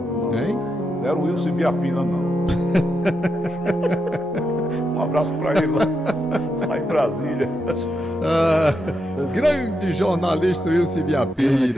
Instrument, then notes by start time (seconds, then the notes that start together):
french horn
0.03 C#3 A#3 F4
0.39 G#3
0.79 F#3
1.14 F3
2.21 G#4 A#4
2.56 G#4 A#4
2.91 G#4
3.27 F3
4.34 D#3 A#3 F#4
4.68 B3
5.04 C#4
5.39 D#4
5.94 C#4
6.11 B3
6.47 C#3 A#3 F4
6.84 G#3
7.22 B3
7.59 F2 A#3 F4
8.38 G#3
8.79 F#2 F#3 F#4 A#4
10.06 D#4
10.48 F#4
10.90 F4